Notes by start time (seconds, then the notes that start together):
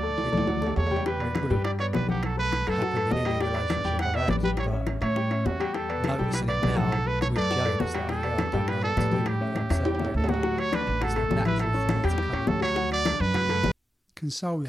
Already playing: D2 D5
0.03 A3 A4 D5, high conga
0.18 high conga, high timbale
0.32 D2 A3 A4 D5, high conga
0.38 high timbale
0.47 F#3 F#4 F#5, high conga, high timbale
0.61 A3 A4 D5, high conga
0.67 low timbale
0.76 E2 C#5, low timbale
0.87 low timbale
0.91 G3 G4 G5, low conga
0.96 low timbale
1.06 G3 G4 B4 G5, high bongo, high conga, high timbale
1.20 B3 B4 D5, high conga, high timbale
1.35 high bongo, high conga, high timbale, low timbale
1.50 G2 G3 G4 G5, high bongo
1.64 D5, high bongo, high conga, high timbale
1.79 B3 B4 C#5 D5, high bongo, high conga, high timbale
1.93 B1 B3 B4 D5, high bongo, low bongo, high conga, high timbale, low timbale
2.09 F#3 F#4 G4 F#5, high bongo, high conga
2.23 A4, high bongo, high conga, high timbale
2.37 A3 A4 B4, high conga
2.52 high bongo, high conga, high timbale, low timbale
2.67 F#2 A3 A4 B4, high bongo, high timbale
2.81 F#3 F#4 F#5, high bongo, high conga
2.96 A3 A4 B4, high bongo, high conga, high timbale
3.11 E2 D#5, high bongo, low bongo, high conga, low timbale
3.25 G3 G4 G5, high bongo, high conga, high timbale
3.40 G3 G4 D5 G5, high bongo, high conga, high timbale
3.55 B3 B4 D5, high conga, high timbale
3.70 high bongo, high conga, high timbale, low timbale
3.84 E2 G3 G4 G5, high bongo
3.99 F#5, high bongo, high conga, high timbale
4.14 B3 B4 D5 E5, high bongo, high conga, high timbale
4.28 A1 B3 B4 D5, high bongo, low bongo, high conga, high timbale, low timbale
4.43 G3 G4 B4 G5, high bongo, high conga
4.57 C#5, high bongo, high conga, high timbale
4.72 C#4 C#5 E5, high conga
4.87 high bongo, high conga, high timbale, low timbale
5.01 A2 C#4 C#5 E5, high bongo, high timbale
5.16 G3 G4 G5, high bongo, high conga
5.31 C#4 C#5 E5, high bongo, high conga, high timbale
5.45 E2 F#4, high bongo, low bongo, high conga, low timbale
5.60 G3 G4 G5, high bongo, high conga, high timbale
5.74 G3 G4 A4 G5, high bongo, high conga, high timbale
5.89 B3 B4 D5, high conga, high timbale
6.04 high bongo, high conga, high timbale, low timbale
6.19 B1 G3 G4 G5, high bongo
6.33 B4, high bongo, high conga, high timbale
6.48 B3 B4 D5, high bongo, high conga, high timbale
6.61 B1 B3 B4 D5, high bongo, low bongo, high conga, high timbale, low timbale
6.76 F#3 F#4 A4 F#5, high bongo, high conga
6.92 high bongo, high conga, high timbale
7.06 A3 A4 B4, high conga
7.21 C#5, high bongo, high conga, high timbale, low timbale
7.36 F#2 A3 A4 B4 D5, high bongo, high timbale
7.50 F#3 F#4 F#5, high bongo, high conga
7.65 A3 A4 B4, high bongo, high conga, high timbale
7.80 E2 F#4, high bongo, low bongo, high conga, low timbale
7.94 G3 G4 G5, high bongo, high conga, high timbale
8.08 G3 G4 A4 G5, high bongo, high conga, high timbale
8.23 B3 B4 D5, high conga, high timbale
8.38 high bongo, high conga, high timbale, low timbale
8.53 G2 G3 G4 G5, high bongo
8.67 B4, high bongo, high conga, high timbale
8.82 B3 A4 B4 D5, high bongo, high conga, high timbale
8.97 A2 B3 B4 D5, high bongo, low bongo, high conga, high timbale, low timbale
9.11 G3 G4 G5, high bongo, high conga
9.26 G4, high bongo, high conga, high timbale
9.41 C#4 C#5 E5, high conga
9.55 high bongo, high conga, high timbale, low timbale
9.70 E2 C#4 C#5 E5, high bongo, high timbale
9.85 G3 G4 G5, high conga, high timbale
9.95 high timbale
9.99 C#4 C#5 E5, low bongo, high conga
10.05 low timbale
10.14 D2 A4, high conga
10.24 low timbale
10.29 F#3 F#4 F#5, low bongo, high conga
10.34 low timbale
10.43 F#3 F#4 F#5, high bongo, high conga
10.58 C#5, high bongo, high conga, high timbale
10.72 D4 B4 D5 D6, high bongo, high conga, high timbale, low timbale
10.87 A1, high conga
11.00 F#4 A4 F#5 F#6, high bongo, high conga, low conga, high timbale
11.16 A3 A4 A5, high bongo, high conga, low conga, high timbale
11.31 A1, high bongo, low bongo, high conga, low timbale
11.45 E4 B4 E5 E6, high bongo, high conga, high timbale
11.59 A4, high bongo, high conga, high timbale
11.74 C#4 C#5 C#6, high bongo, high conga
11.89 high bongo, high conga, high timbale, low timbale
12.04 E2 G3 G4 G5, high timbale
12.18 high bongo, high conga
12.32 E2 C#4 C#5 C#6, high bongo, high conga, high timbale
12.47 D2 A4, high bongo, low bongo, high conga, low timbale
12.61 F#3 F#4 C#5 F#5, high bongo, high conga, high timbale
12.76 F#3 F#4 F#5, high bongo, high conga
12.91 D5, high bongo, high conga, high timbale
13.05 D4 D5 D6, high bongo, high conga, high timbale, low timbale
13.20 F#2 B4, high conga
13.34 F#4 F#5 F#6, high bongo, high conga, low conga, high timbale
13.49 A3 A4 A5, high bongo, high conga, low conga, high timbale
13.63 A1, high bongo, low bongo, high conga, low timbale